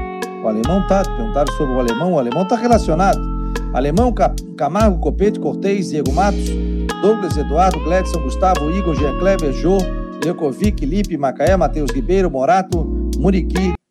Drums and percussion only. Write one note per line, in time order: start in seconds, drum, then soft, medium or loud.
0.22 cross-stick loud
0.22 closed hi-hat medium
0.64 kick medium
0.64 closed hi-hat medium
1.04 closed hi-hat medium
1.47 closed hi-hat medium
1.88 cross-stick loud
1.88 closed hi-hat medium
2.72 kick loud
2.72 closed hi-hat medium
3.13 closed hi-hat medium
3.56 cross-stick loud
3.56 closed hi-hat medium
3.97 kick medium
3.97 closed hi-hat medium
4.38 closed hi-hat medium
4.80 kick loud
4.80 closed hi-hat medium
6.06 kick loud
6.06 closed hi-hat medium
6.06 crash medium
6.46 closed hi-hat medium
6.89 cross-stick loud
6.89 closed hi-hat medium
7.31 kick medium
7.31 closed hi-hat medium
7.71 closed hi-hat medium
8.14 closed hi-hat medium
8.55 cross-stick loud
8.55 closed hi-hat medium
8.97 kick loud
9.39 closed hi-hat medium
9.79 closed hi-hat medium
10.22 cross-stick loud
10.22 closed hi-hat medium
10.64 kick medium
10.64 closed hi-hat medium
11.04 closed hi-hat medium
11.47 kick loud
11.47 closed hi-hat medium
11.88 cross-stick loud
11.88 closed hi-hat medium
12.72 kick loud
12.72 closed hi-hat medium
13.13 closed hi-hat medium
13.55 cross-stick loud
13.55 closed hi-hat medium